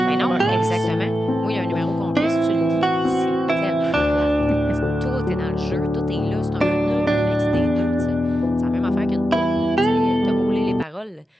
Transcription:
0, 0, Header, 1, 3, 480
1, 0, Start_track
1, 0, Key_signature, 1, "minor"
1, 0, Tempo, 883652
1, 216, Time_signature, 4, 2, 24, 8
1, 2137, Tempo, 896861
1, 5826, End_track
2, 0, Start_track
2, 0, Title_t, "Clean electric guitar"
2, 0, Program_c, 0, 27
2, 0, Note_on_c, 0, 66, 61
2, 216, Note_off_c, 0, 66, 0
2, 219, Note_on_c, 0, 69, 70
2, 1177, Note_on_c, 0, 64, 65
2, 1205, Note_off_c, 0, 69, 0
2, 1536, Note_on_c, 0, 66, 64
2, 1548, Note_off_c, 0, 64, 0
2, 1899, Note_on_c, 0, 64, 64
2, 1908, Note_off_c, 0, 66, 0
2, 2136, Note_off_c, 0, 64, 0
2, 2139, Note_on_c, 0, 62, 66
2, 3555, Note_off_c, 0, 62, 0
2, 3571, Note_on_c, 0, 62, 62
2, 3811, Note_off_c, 0, 62, 0
2, 3817, Note_on_c, 0, 62, 66
2, 5021, Note_on_c, 0, 64, 68
2, 5060, Note_off_c, 0, 62, 0
2, 5245, Note_off_c, 0, 64, 0
2, 5264, Note_on_c, 0, 69, 74
2, 5826, Note_off_c, 0, 69, 0
2, 5826, End_track
3, 0, Start_track
3, 0, Title_t, "Grand piano"
3, 0, Program_c, 1, 0
3, 0, Control_c, 1, 64, 127
3, 0, Note_on_c, 1, 47, 46
3, 0, Note_on_c, 1, 54, 43
3, 202, Note_off_c, 1, 47, 0
3, 207, Note_off_c, 1, 54, 0
3, 219, Note_on_c, 1, 45, 47
3, 222, Control_c, 1, 64, 0
3, 307, Control_c, 1, 64, 127
3, 454, Note_on_c, 1, 52, 37
3, 696, Note_on_c, 1, 60, 44
3, 926, Note_off_c, 1, 52, 0
3, 934, Note_on_c, 1, 52, 43
3, 1168, Note_off_c, 1, 60, 0
3, 1176, Note_on_c, 1, 60, 44
3, 1409, Note_off_c, 1, 52, 0
3, 1418, Note_on_c, 1, 52, 41
3, 1648, Note_off_c, 1, 60, 0
3, 1657, Note_on_c, 1, 60, 46
3, 1891, Note_off_c, 1, 52, 0
3, 1900, Note_on_c, 1, 52, 42
3, 2118, Note_off_c, 1, 45, 0
3, 2124, Note_off_c, 1, 60, 0
3, 2133, Note_off_c, 1, 52, 0
3, 2139, Note_on_c, 1, 38, 48
3, 2145, Control_c, 1, 64, 0
3, 2250, Control_c, 1, 64, 127
3, 2382, Note_on_c, 1, 45, 36
3, 2614, Note_on_c, 1, 50, 44
3, 2851, Note_on_c, 1, 54, 42
3, 3085, Note_off_c, 1, 50, 0
3, 3093, Note_on_c, 1, 50, 41
3, 3317, Note_off_c, 1, 45, 0
3, 3333, Note_on_c, 1, 45, 41
3, 3569, Note_off_c, 1, 54, 0
3, 3577, Note_on_c, 1, 54, 44
3, 3811, Note_off_c, 1, 45, 0
3, 3819, Note_on_c, 1, 45, 39
3, 4035, Note_off_c, 1, 50, 0
3, 4037, Note_off_c, 1, 38, 0
3, 4044, Note_off_c, 1, 54, 0
3, 4052, Note_off_c, 1, 45, 0
3, 4061, Note_on_c, 1, 40, 48
3, 4064, Control_c, 1, 64, 0
3, 4170, Control_c, 1, 64, 127
3, 4305, Note_on_c, 1, 47, 36
3, 4541, Note_on_c, 1, 52, 39
3, 4784, Note_on_c, 1, 55, 42
3, 5016, Note_off_c, 1, 52, 0
3, 5024, Note_on_c, 1, 52, 42
3, 5244, Note_off_c, 1, 47, 0
3, 5265, Note_on_c, 1, 47, 39
3, 5495, Note_off_c, 1, 55, 0
3, 5503, Note_on_c, 1, 55, 44
3, 5735, Note_off_c, 1, 47, 0
3, 5743, Note_on_c, 1, 47, 41
3, 5826, Note_off_c, 1, 40, 0
3, 5826, Note_off_c, 1, 47, 0
3, 5826, Note_off_c, 1, 52, 0
3, 5826, Note_off_c, 1, 55, 0
3, 5826, End_track
0, 0, End_of_file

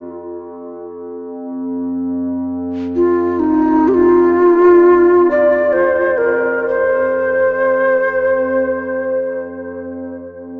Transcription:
0, 0, Header, 1, 3, 480
1, 0, Start_track
1, 0, Tempo, 500000
1, 10169, End_track
2, 0, Start_track
2, 0, Title_t, "Native American-style wooden flute"
2, 0, Program_c, 0, 77
2, 2839, Note_on_c, 0, 65, 76
2, 3259, Note_on_c, 0, 63, 81
2, 3273, Note_off_c, 0, 65, 0
2, 3726, Note_on_c, 0, 67, 61
2, 3741, Note_off_c, 0, 63, 0
2, 3782, Note_on_c, 0, 65, 102
2, 3797, Note_off_c, 0, 67, 0
2, 5089, Note_off_c, 0, 65, 0
2, 5097, Note_on_c, 0, 74, 76
2, 5497, Note_on_c, 0, 72, 66
2, 5512, Note_off_c, 0, 74, 0
2, 5931, Note_on_c, 0, 70, 61
2, 5946, Note_off_c, 0, 72, 0
2, 6404, Note_off_c, 0, 70, 0
2, 6412, Note_on_c, 0, 72, 71
2, 9028, Note_off_c, 0, 72, 0
2, 10169, End_track
3, 0, Start_track
3, 0, Title_t, "Ambient pad"
3, 0, Program_c, 1, 92
3, 0, Note_on_c, 1, 41, 63
3, 10169, Note_off_c, 1, 41, 0
3, 10169, End_track
0, 0, End_of_file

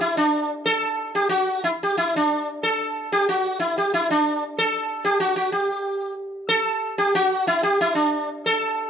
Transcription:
0, 0, Header, 1, 2, 480
1, 0, Start_track
1, 0, Tempo, 325733
1, 959, Time_signature, 6, 3, 24, 8
1, 7194, Tempo, 321888
1, 13180, End_track
2, 0, Start_track
2, 0, Title_t, "Sitar"
2, 0, Program_c, 0, 104
2, 8, Note_on_c, 0, 64, 87
2, 245, Note_off_c, 0, 64, 0
2, 251, Note_on_c, 0, 62, 83
2, 749, Note_off_c, 0, 62, 0
2, 966, Note_on_c, 0, 69, 94
2, 1635, Note_off_c, 0, 69, 0
2, 1693, Note_on_c, 0, 67, 90
2, 1899, Note_off_c, 0, 67, 0
2, 1905, Note_on_c, 0, 66, 84
2, 2360, Note_off_c, 0, 66, 0
2, 2414, Note_on_c, 0, 64, 86
2, 2488, Note_off_c, 0, 64, 0
2, 2698, Note_on_c, 0, 67, 81
2, 2896, Note_off_c, 0, 67, 0
2, 2910, Note_on_c, 0, 64, 84
2, 3144, Note_off_c, 0, 64, 0
2, 3185, Note_on_c, 0, 62, 83
2, 3659, Note_off_c, 0, 62, 0
2, 3879, Note_on_c, 0, 69, 98
2, 4602, Note_off_c, 0, 69, 0
2, 4603, Note_on_c, 0, 67, 94
2, 4829, Note_off_c, 0, 67, 0
2, 4845, Note_on_c, 0, 66, 80
2, 5271, Note_off_c, 0, 66, 0
2, 5299, Note_on_c, 0, 64, 81
2, 5513, Note_off_c, 0, 64, 0
2, 5566, Note_on_c, 0, 67, 76
2, 5789, Note_off_c, 0, 67, 0
2, 5802, Note_on_c, 0, 64, 85
2, 6026, Note_off_c, 0, 64, 0
2, 6049, Note_on_c, 0, 62, 78
2, 6526, Note_off_c, 0, 62, 0
2, 6756, Note_on_c, 0, 69, 96
2, 7438, Note_on_c, 0, 67, 91
2, 7475, Note_off_c, 0, 69, 0
2, 7662, Note_off_c, 0, 67, 0
2, 7668, Note_on_c, 0, 66, 86
2, 7889, Note_off_c, 0, 66, 0
2, 7907, Note_on_c, 0, 66, 72
2, 8143, Note_off_c, 0, 66, 0
2, 8149, Note_on_c, 0, 67, 74
2, 9056, Note_off_c, 0, 67, 0
2, 9587, Note_on_c, 0, 69, 107
2, 10263, Note_off_c, 0, 69, 0
2, 10325, Note_on_c, 0, 67, 94
2, 10569, Note_off_c, 0, 67, 0
2, 10575, Note_on_c, 0, 66, 104
2, 11050, Note_off_c, 0, 66, 0
2, 11056, Note_on_c, 0, 64, 98
2, 11290, Note_off_c, 0, 64, 0
2, 11296, Note_on_c, 0, 67, 96
2, 11534, Note_off_c, 0, 67, 0
2, 11557, Note_on_c, 0, 64, 101
2, 11761, Note_off_c, 0, 64, 0
2, 11767, Note_on_c, 0, 62, 86
2, 12263, Note_off_c, 0, 62, 0
2, 12528, Note_on_c, 0, 69, 108
2, 13170, Note_off_c, 0, 69, 0
2, 13180, End_track
0, 0, End_of_file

